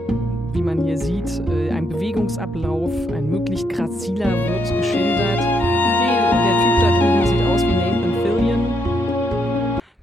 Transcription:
0.08 upright bass A#1, felt piano A#3
0.55 upright bass F2, felt piano F4
0.78 felt piano C#4
1.00 upright bass A#1, felt piano G#4
1.24 felt piano C#4
1.47 upright bass F2, felt piano F4
1.70 felt piano A#3
1.93 felt piano A#4
2.16 upright bass A#1, felt piano A#3
2.62 upright bass F2, felt piano F4
2.86 felt piano C#4
3.09 upright bass A#1, felt piano G#4
3.32 felt piano C#4
3.55 upright bass F2, felt piano F4
3.78 felt piano A#3
4.01 felt piano A#4
4.24 upright bass A#1, string section A#2 G#3 C#4, felt piano A#3, french horn F4, violin C#5
4.47 violin D#5
4.70 upright bass F2, felt piano F4
4.93 felt piano C#4, violin F5
5.17 upright bass A#1, felt piano G#4
5.38 felt piano C#4, violin G#5
5.61 upright bass F2, felt piano F4, violin A#5
5.86 felt piano A#3
6.08 felt piano A#4, violin G#5
6.31 upright bass A#1, felt piano A#3, violin A#5
6.77 upright bass F2, felt piano F4
7.01 felt piano C#4, violin G#5
7.23 upright bass A#1, felt piano G#4, violin F5
7.47 felt piano C#4
7.70 upright bass F2, felt piano F4
7.93 felt piano A#3
8.16 felt piano A#4
8.39 upright bass A#1, felt piano A#3, string section A#3, french horn C#4
8.85 upright bass F2, felt piano F4
9.08 felt piano C#4
9.31 upright bass A#1, felt piano G#4
9.54 felt piano C#4

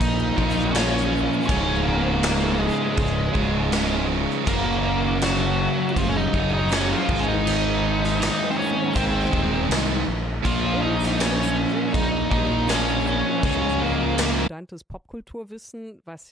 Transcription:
Already playing: distorted electric guitar A#2 F3 A#3, string section C#3 F3 A#3 F4
0.00 fingered electric bass A#1, lead electric guitar D#4 D#5, kick, crash
0.37 fingered electric bass A#1, distorted electric guitar A#2 F3 A#3, kick
0.73 distorted electric guitar A#2 F3, lead electric guitar C#4 C#5, snare, crash
0.77 distorted electric guitar A#3
1.47 fingered electric bass C#1, distorted electric guitar C#2 G#2, string section F3 G#3, lead electric guitar C#4 C#5, kick, crash
1.52 distorted electric guitar C#3
1.83 lead electric guitar A#3 A#4
2.23 snare, crash
2.58 lead electric guitar G#3 G#4
2.96 fingered electric bass C#1, lead electric guitar G#3 G#4, kick, crash
3.34 fingered electric bass C#1, distorted electric guitar C#2 G#2 C#3, kick
3.71 distorted electric guitar C#2 G#2 C#3, snare, crash
4.47 fingered electric bass F#1, distorted electric guitar F#2 C#3 F#3, string section F#3 A#3 F#4, lead electric guitar A#3 A#4, kick, crash
5.21 lead electric guitar F#3 F#4, snare, crash
5.96 fingered electric bass F#1, lead electric guitar F3 F4, kick, crash
6.09 lead electric guitar C#4
6.17 lead electric guitar D#4 D#5
6.33 fingered electric bass F#1, distorted electric guitar F#2 C#3 F#3, kick
6.53 lead electric guitar D#4 D#5
6.71 distorted electric guitar F#2 C#3 F#3, lead electric guitar C#4 C#5, snare, crash
6.92 lead electric guitar F3 F4
7.09 fingered electric bass G#1, distorted electric guitar G#2 D#3 G#3, string section D#3 G#3 D#4, kick
7.20 lead electric guitar C#4
7.28 lead electric guitar D#4 D#5
7.47 crash
8.04 snare
8.21 lead electric guitar D#4 D#5, snare, crash
8.51 lead electric guitar C4
8.58 lead electric guitar C#4 C#5
8.95 fingered electric bass G#1, distorted electric guitar G#2 D#3 G#3, lead electric guitar C4 C5, kick, crash
9.32 fingered electric bass D#1, distorted electric guitar G#2 D#3 G#3, kick
9.69 fingered electric bass C2, snare, crash
10.08 fingered electric bass A#1
10.44 fingered electric bass A#1, distorted electric guitar A#2 F3 A#3, string section C#3 F3 A#3 F4, lead electric guitar F3 F4, kick, crash
10.82 lead electric guitar D#4 D#5
11.03 snare
11.20 lead electric guitar C#4 C#5, snare, crash
11.94 fingered electric bass A#1, lead electric guitar D#4 D#5, kick, crash
12.31 fingered electric bass A#1, distorted electric guitar A#2 F3 A#3, lead electric guitar D#4 D#5, kick
12.69 distorted electric guitar A#2 F3 A#3, lead electric guitar C#4 C#5, snare, crash
13.07 lead electric guitar C#4 C#5
13.42 fingered electric bass C#2, distorted electric guitar C#2 G#2, string section G#3, lead electric guitar C#4 C#5, kick, crash
13.46 distorted electric guitar C#3
13.82 lead electric guitar A#3 A#4
14.18 snare, crash

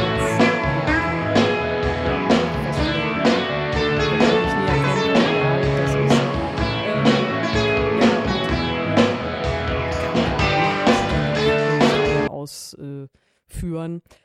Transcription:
Already playing: picked electric bass A1, distorted electric guitar A2 E3 A3 C#4 E4, sitar F#4, string machine A4 C#5 E5 A5
0.16 distorted electric guitar A3, kick
0.26 picked electric bass A1
0.39 distorted electric guitar C#4, sitar E4, snare, open hi-hat, tambourine
0.63 picked electric bass C#2, distorted electric guitar E3, kick
0.86 picked electric bass E1, distorted electric guitar E2, sitar E4, string machine G#4 B4 G#5, kick, open hi-hat
1.11 distorted electric guitar G#3
1.21 picked electric bass G#1
1.35 distorted electric guitar E4, sitar G#4, snare, open hi-hat, tambourine
1.58 picked electric bass E1, distorted electric guitar B3
1.83 picked electric bass E1, distorted electric guitar E3, kick, open hi-hat
2.06 picked electric bass F#2, distorted electric guitar G#3, kick
2.30 picked electric bass E2, distorted electric guitar B3, snare, open hi-hat, tambourine
2.54 picked electric bass D2, distorted electric guitar E3, kick
2.76 picked electric bass D2, distorted electric guitar D3, sitar E4, string machine A4 D5 F#5 A5, kick, open hi-hat
3.02 distorted electric guitar A3
3.14 picked electric bass F#2
3.25 distorted electric guitar F#4, sitar F#4, snare, open hi-hat, tambourine
3.49 picked electric bass D2, distorted electric guitar D4
3.72 picked electric bass D2, distorted electric guitar D3, sitar A4, kick, open hi-hat
3.97 distorted electric guitar A3, sitar G#4, kick
4.09 picked electric bass D2
4.20 distorted electric guitar D4, sitar A4, snare, open hi-hat, tambourine
4.44 picked electric bass F#2, distorted electric guitar D3, kick
4.67 picked electric bass C#2, distorted electric guitar C#3, string machine G#4 C#5 E5 G#5, sitar B4, kick, open hi-hat
4.73 sitar A4
4.84 sitar B4
4.93 distorted electric guitar G#3, sitar A4
5.04 picked electric bass F#2
5.15 distorted electric guitar E4, sitar G#4, snare, open hi-hat, tambourine
5.39 picked electric bass C#2, distorted electric guitar C#4
5.63 picked electric bass C#2, distorted electric guitar E3, kick, open hi-hat
5.87 distorted electric guitar G#3, kick
5.98 picked electric bass C#2
6.10 distorted electric guitar C#4, snare, open hi-hat, tambourine
6.34 picked electric bass E2, distorted electric guitar E3, kick
6.57 picked electric bass A1, distorted electric guitar A2, string machine A3 C#5, sitar E4, kick, open hi-hat
6.83 distorted electric guitar A3
6.94 picked electric bass C#2
7.05 distorted electric guitar E4, sitar F#4, snare, open hi-hat, tambourine
7.28 picked electric bass A1, distorted electric guitar C#4
7.43 sitar E4
7.52 picked electric bass A1, distorted electric guitar E3, sitar G#4, kick, open hi-hat
7.75 distorted electric guitar A3, kick
7.89 picked electric bass A1
7.99 distorted electric guitar C#4, snare, open hi-hat, tambourine
8.24 picked electric bass B1, distorted electric guitar E3, sitar F#4, kick
8.47 picked electric bass E1, distorted electric guitar E2, kick, open hi-hat
8.51 sitar E4, string machine G#4 B4 G#5
8.73 distorted electric guitar G#3
8.84 picked electric bass G#1
8.97 distorted electric guitar E4, snare, open hi-hat, tambourine
9.20 picked electric bass E1, distorted electric guitar B3
9.44 picked electric bass E1, distorted electric guitar E3, kick, open hi-hat
9.68 distorted electric guitar G#3, kick
9.79 picked electric bass E1
9.91 distorted electric guitar B3, kick, tambourine
10.14 picked electric bass E1, distorted electric guitar E3, snare
10.27 kick
10.39 picked electric bass G1, distorted electric guitar G2 D3, sitar G4, string machine B4 D5 G5 B5, kick, crash
10.43 distorted electric guitar G3
10.62 picked electric bass G2, distorted electric guitar D3 G3, open hi-hat
10.77 tambourine
10.86 picked electric bass G2, distorted electric guitar G2 D3 G3, sitar B4, snare, open hi-hat, tambourine
10.97 picked electric bass G1
11.09 picked electric bass D2, distorted electric guitar D3 A3 D4, string machine D5 E5 D6, kick, open hi-hat
11.34 distorted electric guitar D3 A3 D4, sitar A4, open hi-hat
11.46 picked electric bass D3, tambourine
11.58 open hi-hat, tambourine
11.70 tambourine
11.81 distorted electric guitar D3 A3 D4, snare, open hi-hat, tambourine
11.85 sitar G#4
12.05 distorted electric guitar A3 D4, kick, open hi-hat, tambourine
12.17 picked electric bass D2

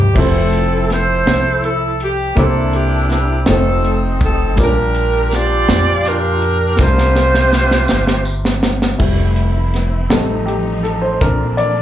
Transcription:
Already playing: upright bass D2, upright piano A#3 C4 E4 G4 C5, saxophone section G4
0.14 upright bass F1, upright piano F3 A3 C4 E4, saxophone section C4 E4 A4, kick, crash
0.18 upright piano C5
0.53 closed hi-hat
0.90 saxophone section E4 A4 C5, snare, closed hi-hat
1.26 upright bass C2, snare, closed hi-hat
1.64 saxophone section A4, closed hi-hat
2.00 saxophone section G4, closed hi-hat
2.35 upright bass C2, upright piano C3 A#3 D4 E4 A4 C5, saxophone section D4 E4 A4, kick, closed hi-hat
2.73 saxophone section G4, closed hi-hat
3.10 saxophone section G4, snare, closed hi-hat
3.46 upright bass F1, upright piano A3 C4 D#4 F4 C5, snare, closed hi-hat
3.50 saxophone section C4 D#4 A4
3.85 closed hi-hat
4.21 kick, closed hi-hat
4.25 saxophone section A4
4.56 upright bass A#1, upright piano A#2 G3 A#3 C#4 F4, kick, closed hi-hat, tambourine
4.60 saxophone section D4 G4 A#4, upright piano D4 A#4
4.95 closed hi-hat
5.31 saxophone section F4 G4 D5, snare, closed hi-hat, tambourine
5.68 upright bass F2, snare, closed hi-hat, tambourine
6.05 saxophone section D4 G4 A#4, closed hi-hat, tambourine
6.42 closed hi-hat
6.77 upright bass C2, upright piano C3 G3 C4 D4 F4, saxophone section G4, kick, snare, tambourine
6.81 saxophone section F4 C5, upright piano A#4
6.98 snare
7.15 snare
7.34 snare
7.53 snare, tambourine
7.71 snare
7.88 upright bass G1, snare, tambourine
8.07 snare
8.25 tambourine
8.45 snare
8.63 snare
8.82 snare
8.98 upright bass F1, string section E3 F3 C4 E4, upright piano G3 A3 E4, kick, crash
9.36 closed hi-hat
9.74 snare, closed hi-hat
10.09 upright bass A1, upright piano G3 A3 D#4 A4, snare, closed hi-hat
10.14 string section D#4
10.46 upright piano G4, closed hi-hat
10.83 upright piano A4, closed hi-hat
11.02 upright piano C5
11.21 upright bass A#1, string section A#3 D4, upright piano C4 D4 A4 A#4, kick, closed hi-hat
11.57 upright piano D5, closed hi-hat

